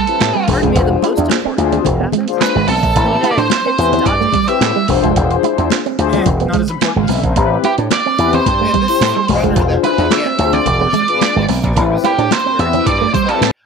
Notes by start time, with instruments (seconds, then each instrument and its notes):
Already playing: lead electric guitar A4
0.07 analog polysynth C4 E4 G4 B4, closed hi-hat
0.21 slap bass A2, snare, clap, closed hi-hat, high conga
0.35 clean electric guitar G3
0.48 slap bass E1, analog polysynth D4 F4 G#4 C5, muted clean electric guitar stroke, kick, open hi-hat, high conga
0.62 slap bass F1, clean electric guitar G#3, kick, closed hi-hat
0.75 slap bass E1, kick, closed hi-hat
0.90 muted clean electric guitar stroke
1.02 clean electric guitar E4, closed hi-hat, muted conga
1.17 slap bass E2, clean electric guitar D4, closed hi-hat
1.30 snare, clap, closed hi-hat, high conga
1.45 clean electric guitar C4
1.58 slap bass D2, analog polysynth D4 F4 G#4 C5, muted clean electric guitar stroke, closed hi-hat, muted conga
1.72 clean electric guitar C4, closed hi-hat, low conga
1.85 slap bass E1, muted clean electric guitar stroke, kick, closed hi-hat, muted conga, low conga
2.00 clean electric guitar B3
2.12 clean electric guitar G#3, closed hi-hat, muted conga, low conga
2.28 analog polysynth D4 F4 G#4 C5, closed hi-hat
2.41 lead electric guitar B4, muted clean electric guitar stroke, snare, clap, closed hi-hat, high conga
2.55 slap bass G#1, clean electric guitar G#3
2.68 slap bass B1, clean electric guitar C4, lead electric guitar A4, open hi-hat, high conga
2.83 slap bass A#1, kick, closed hi-hat
2.96 slap bass A1, analog polysynth C4 E4 G4 B4, kick, closed hi-hat
3.10 muted clean electric guitar stroke
3.23 clean electric guitar E4, closed hi-hat, muted conga
3.31 lead electric guitar D5
3.37 slap bass A2, clean electric guitar D4, lead electric guitar C5, closed hi-hat
3.50 snare, clap, closed hi-hat, high conga
3.65 clean electric guitar C4
3.78 slap bass E2, analog polysynth C4 E4 G4 B4, muted clean electric guitar stroke, closed hi-hat
3.92 clean electric guitar C4, closed hi-hat, low conga
4.05 slap bass G2, lead electric guitar D5, muted clean electric guitar stroke, kick, closed hi-hat, muted conga
4.21 clean electric guitar A3
4.33 clean electric guitar G3, kick, closed hi-hat, muted conga, low conga
4.48 analog polysynth C4 E4 G4 B4, lead electric guitar E5, closed hi-hat
4.61 slap bass A2, snare, clap, closed hi-hat, high conga
4.76 clean electric guitar G3
4.88 slap bass E1, analog polysynth D4 F4 G#4 C5, muted clean electric guitar stroke, kick, open hi-hat, high conga
5.03 slap bass F1, clean electric guitar G#3, kick, closed hi-hat
5.16 slap bass E1, kick, closed hi-hat
5.31 muted clean electric guitar stroke, closed hi-hat
5.43 clean electric guitar E4, closed hi-hat, muted conga
5.58 slap bass E2, clean electric guitar D4, closed hi-hat
5.70 snare, clap, closed hi-hat, high conga
5.86 clean electric guitar C4, closed hi-hat
5.98 slap bass D2, analog polysynth D4 F4 G#4 C5, muted clean electric guitar stroke, closed hi-hat, muted conga
6.13 clean electric guitar C4, closed hi-hat, low conga
6.26 slap bass E1, muted clean electric guitar stroke, kick, closed hi-hat, muted conga, low conga
6.40 clean electric guitar B3, closed hi-hat
6.53 clean electric guitar G#3, kick, closed hi-hat, muted conga, low conga
6.68 analog polysynth B5, closed hi-hat
6.81 analog polysynth G#5, muted clean electric guitar stroke, snare, clap, closed hi-hat, high conga
6.96 slap bass G#1, clean electric guitar G#3, analog polysynth F5
7.08 slap bass B1, clean electric guitar C4, analog polysynth E5, open hi-hat, high conga
7.23 slap bass A#1, analog polysynth C5, kick, closed hi-hat
7.36 slap bass A1, analog polysynth C4 E4 G4 B4, kick, closed hi-hat
7.51 muted clean electric guitar stroke
7.64 clean electric guitar E4, lead electric guitar G4, closed hi-hat, muted conga
7.78 slap bass A2, clean electric guitar D4, closed hi-hat
7.91 lead electric guitar D5, snare, clap, closed hi-hat, high conga
8.06 clean electric guitar C4
8.18 slap bass E2, analog polysynth C4 E4 G4 B4, muted clean electric guitar stroke, closed hi-hat
8.33 clean electric guitar C4, lead electric guitar C5, closed hi-hat, low conga
8.46 slap bass G2, muted clean electric guitar stroke, kick, closed hi-hat, muted conga
8.61 clean electric guitar A3
8.74 clean electric guitar G3, kick, closed hi-hat, muted conga, low conga
8.88 analog polysynth C4 E4 G4 C5, closed hi-hat
9.01 slap bass A2, snare, clap, closed hi-hat, high conga
9.16 clean electric guitar G3
9.28 slap bass E1, analog polysynth D4 F4 G#4 C5, muted clean electric guitar stroke, kick, open hi-hat, high conga
9.43 slap bass F1, clean electric guitar G#3, kick, closed hi-hat
9.56 slap bass E1, kick, closed hi-hat
9.71 muted clean electric guitar stroke
9.84 clean electric guitar E4, lead electric guitar B4, closed hi-hat, muted conga
9.98 slap bass E2, clean electric guitar D4, closed hi-hat
10.11 lead electric guitar E5, snare, clap, closed hi-hat, high conga
10.25 clean electric guitar C4
10.38 slap bass D2, analog polysynth D4 F4 G#4 C5, muted clean electric guitar stroke, closed hi-hat, muted conga
10.53 clean electric guitar C4, lead electric guitar D5, closed hi-hat, low conga
10.66 slap bass E1, muted clean electric guitar stroke, kick, closed hi-hat, muted conga, low conga
10.81 clean electric guitar B3
10.93 clean electric guitar G#3, closed hi-hat, muted conga, low conga
11.08 analog polysynth D4 F4 G#4 B4, closed hi-hat
11.21 muted clean electric guitar stroke, snare, clap, closed hi-hat, high conga
11.36 slap bass G#1, clean electric guitar G#3
11.49 slap bass B1, clean electric guitar C4, open hi-hat, high conga
11.63 slap bass A#1, kick, closed hi-hat
11.76 slap bass A1, analog polysynth C4 E4 G4 B4, kick, closed hi-hat
11.91 muted clean electric guitar stroke
12.04 clean electric guitar E4, lead electric guitar G4, closed hi-hat, muted conga
12.18 slap bass A2, clean electric guitar D4, closed hi-hat
12.31 lead electric guitar C5, snare, clap, closed hi-hat, high conga
12.46 clean electric guitar C4
12.59 slap bass E2, analog polysynth C4 E4 G4 B4, lead electric guitar E5, muted clean electric guitar stroke, closed hi-hat
12.73 clean electric guitar C4, closed hi-hat, low conga
12.86 slap bass G2, lead electric guitar D5, muted clean electric guitar stroke, kick, closed hi-hat, muted conga
13.01 clean electric guitar A3
13.14 clean electric guitar G3, lead electric guitar C5, kick, closed hi-hat, muted conga, low conga
13.28 analog polysynth C4 E4 G4 B4, lead electric guitar A4, closed hi-hat
13.41 slap bass A2, snare, clap, closed hi-hat, high conga